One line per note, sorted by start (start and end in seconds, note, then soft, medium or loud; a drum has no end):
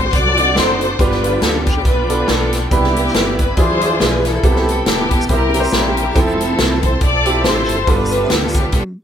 0.00 0.96 D3 medium
0.00 0.96 C4 medium
0.00 0.96 F#4 medium
0.00 0.13 C5 loud
0.00 0.97 C5 medium
0.00 0.96 D5 medium
0.00 2.67 D5 medium
0.00 0.97 F#5 medium
0.13 0.59 C2 loud
0.13 0.56 F#4 medium
0.13 0.96 A4 medium
0.13 0.57 D5 loud
0.13 kick loud
0.13 closed hi-hat medium
0.37 0.85 C4 medium
0.37 0.85 D4 medium
0.37 0.85 D#4 medium
0.37 0.42 F4 medium
0.37 closed hi-hat medium
0.44 0.88 F#4 medium
0.56 0.93 F#1 medium
0.56 0.97 D#4 medium
0.56 0.97 F#4 medium
0.56 0.99 C5 loud
0.56 snare loud
0.56 closed hi-hat medium
0.81 closed hi-hat medium
0.99 1.36 G1 loud
0.99 1.63 G2 medium
0.99 2.68 F3 medium
0.99 1.66 B3 medium
0.99 2.68 B3 medium
0.99 2.68 D4 medium
0.99 1.67 D4 medium
0.99 1.82 D4 medium
0.99 1.67 F4 medium
0.99 1.05 F4 medium
0.99 1.82 F4 medium
0.99 1.67 G4 medium
0.99 1.43 B4 loud
0.99 2.70 F5 medium
0.99 2.70 G5 medium
0.99 2.70 B5 medium
0.99 kick loud
0.99 closed hi-hat medium
1.05 2.71 G4 medium
1.11 snare soft
1.24 closed hi-hat medium
1.42 1.85 D2 medium
1.42 1.67 A4 medium
1.42 snare loud
1.42 closed hi-hat medium
1.66 1.86 G4 medium
1.66 kick medium
1.66 closed hi-hat medium
1.85 2.22 B1 medium
1.85 2.28 D4 medium
1.85 2.28 F4 medium
1.85 2.08 B4 medium
1.85 kick loud
1.85 closed hi-hat medium
2.09 2.57 B3 medium
2.09 2.57 D4 medium
2.09 2.57 F4 medium
2.09 2.57 A4 medium
2.09 2.27 B4 medium
2.09 closed hi-hat medium
2.28 2.65 B1 medium
2.28 2.69 D4 medium
2.28 2.69 F4 medium
2.28 2.72 A4 medium
2.28 snare loud
2.28 closed hi-hat medium
2.53 snare soft
2.53 closed hi-hat medium
2.71 3.08 C2 loud
2.71 3.35 C3 medium
2.71 3.56 C3 medium
2.71 2.77 D#3 medium
2.71 3.38 B3 medium
2.71 3.54 B3 medium
2.71 3.38 D4 medium
2.71 3.56 D4 medium
2.71 3.39 E4 medium
2.71 3.54 E4 medium
2.71 3.35 G4 medium
2.71 3.39 B4 medium
2.71 3.56 B4 medium
2.71 4.41 D5 medium
2.71 4.42 E5 medium
2.71 3.56 G5 medium
2.71 3.56 B5 medium
2.71 kick loud
2.71 closed hi-hat medium
2.77 3.56 E3 medium
2.84 snare soft
2.96 closed hi-hat medium
3.14 3.51 G1 medium
3.14 snare loud
3.14 closed hi-hat medium
3.39 3.58 B4 medium
3.39 kick medium
3.39 closed hi-hat medium
3.57 3.94 E2 medium
3.57 4.21 E3 medium
3.57 4.42 E3 medium
3.57 3.76 D4 medium
3.57 4.42 D4 medium
3.57 3.77 E4 medium
3.57 4.42 F4 medium
3.57 3.77 F4 medium
3.57 4.40 F4 medium
3.57 4.42 G#4 medium
3.57 3.77 G#4 medium
3.57 4.40 G#4 medium
3.57 3.98 C5 loud
3.57 4.42 G#5 medium
3.57 kick loud
3.57 closed hi-hat medium
3.81 4.29 D4 medium
3.81 4.29 F4 medium
3.81 4.29 G#4 medium
3.81 4.29 E5 medium
3.81 closed hi-hat medium
4.00 4.37 B1 medium
4.00 4.25 B4 medium
4.00 snare loud
4.00 closed hi-hat medium
4.25 4.87 E4 medium
4.25 4.68 A4 medium
4.25 snare soft
4.25 closed hi-hat medium
4.43 4.80 C2 medium
4.43 5.07 C3 medium
4.43 5.28 A3 medium
4.43 5.10 B3 medium
4.43 4.49 B3 soft
4.43 5.11 C4 medium
4.43 5.28 G4 medium
4.43 5.11 G4 medium
4.43 7.84 G4 medium
4.43 5.11 A4 medium
4.43 5.28 B4 medium
4.43 5.29 B4 medium
4.43 5.28 G5 medium
4.43 5.29 A5 medium
4.43 kick loud
4.43 closed hi-hat medium
4.49 5.30 C3 medium
4.56 snare soft
4.69 4.86 A4 medium
4.69 closed hi-hat medium
4.86 5.23 E1 loud
4.86 5.27 B3 medium
4.86 5.27 E4 medium
4.86 5.27 G4 medium
4.86 snare loud
4.86 closed hi-hat medium
5.11 kick medium
5.11 closed hi-hat medium
5.29 5.66 C2 loud
5.29 5.93 C3 medium
5.29 6.14 G3 medium
5.29 5.49 C4 medium
5.29 6.14 C4 medium
5.29 5.49 E4 medium
5.29 6.14 E4 medium
5.29 5.73 E4 medium
5.29 5.49 G4 medium
5.29 5.73 G4 medium
5.29 5.70 A#4 medium
5.29 6.14 A#4 medium
5.29 5.49 A#4 medium
5.29 7.85 E5 medium
5.29 6.14 G5 medium
5.29 6.14 A#5 medium
5.29 kick medium
5.29 closed hi-hat medium
5.54 6.01 C4 medium
5.54 6.01 E4 medium
5.54 6.02 G4 medium
5.54 5.59 B4 medium
5.54 closed hi-hat medium
5.60 6.04 C5 medium
5.72 6.09 A#1 medium
5.72 6.13 A#3 medium
5.72 6.13 E4 medium
5.72 6.16 G4 medium
5.72 snare loud
5.72 closed hi-hat medium
5.97 closed hi-hat medium
6.15 6.52 F1 loud
6.15 7.84 F3 medium
6.15 6.83 F3 medium
6.15 6.82 C4 medium
6.15 7.84 C4 medium
6.15 6.98 C4 medium
6.15 6.83 E4 medium
6.15 6.98 E4 medium
6.15 6.21 G#4 medium
6.15 6.83 A4 medium
6.15 7.84 E5 medium
6.15 8.85 A5 medium
6.15 kick loud
6.15 closed hi-hat medium
6.21 7.86 A4 medium
6.41 closed hi-hat medium
6.58 6.95 C2 medium
6.58 snare loud
6.58 closed hi-hat medium
6.83 7.02 C5 medium
6.83 kick medium
6.83 closed hi-hat medium
7.01 7.45 B1 medium
7.01 7.45 A4 medium
7.01 7.42 D5 loud
7.01 kick loud
7.01 closed hi-hat medium
7.25 7.73 C4 medium
7.25 7.73 E4 medium
7.25 7.73 F4 medium
7.25 7.74 G4 medium
7.25 closed hi-hat medium
7.44 7.65 A1 medium
7.44 7.85 E4 medium
7.44 7.85 A4 medium
7.44 7.88 C5 medium
7.44 snare loud
7.44 closed hi-hat medium
7.69 7.85 G1 medium
7.69 closed hi-hat medium
7.87 8.24 G1 loud
7.87 8.50 G2 medium
7.87 8.85 G3 medium
7.87 8.54 B3 medium
7.87 8.85 B3 medium
7.87 8.70 D4 medium
7.87 8.54 F4 medium
7.87 8.85 F4 medium
7.87 8.70 F4 medium
7.87 8.55 G4 medium
7.87 8.85 A4 medium
7.87 8.55 A4 medium
7.87 8.85 B4 medium
7.87 8.31 B4 medium
7.87 8.85 G5 medium
7.87 kick loud
7.87 closed hi-hat medium
8.12 closed hi-hat medium
8.30 8.67 D2 medium
8.30 8.55 A4 medium
8.30 snare loud
8.30 closed hi-hat medium
8.54 8.74 G4 medium
8.54 kick medium
8.54 closed hi-hat medium
8.72 8.85 B1 medium
8.72 8.85 D4 medium
8.72 8.85 F4 medium
8.72 8.85 A4 medium
8.72 kick loud
8.72 closed hi-hat medium